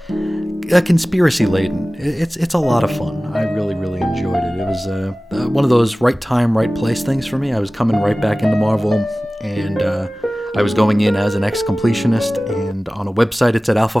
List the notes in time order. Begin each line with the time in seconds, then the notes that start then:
0.09 F3 G#3 D#4
1.40 E3 G#3 D4
2.63 D#5
2.70 D3 D#3 G3 D5
3.35 D#5
4.00 C3 A#3 E4 G5
4.34 F5
4.59 D#5
4.67 E5
5.31 F3 G#3 D#4
6.61 E3 G#3 D4
7.91 D3 D#3 G3 F5
8.44 D#5
8.91 D5
9.56 D#3 G3 D4
9.76 C5
10.24 A#4
10.54 A#2 G#3 C#4 G#4
11.06 A#4
11.52 A4
11.84 A2 G3 C#4
12.18 C#5
12.36 B4
12.49 A4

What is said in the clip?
Uh, conspiracy laden. It's it's a lot of fun. I really really enjoyed it. It was uh, uh, one of those right time right place things for me. I was coming right back into Marvel, and uh, I was going in as an X completionist, and on a website it said Alpha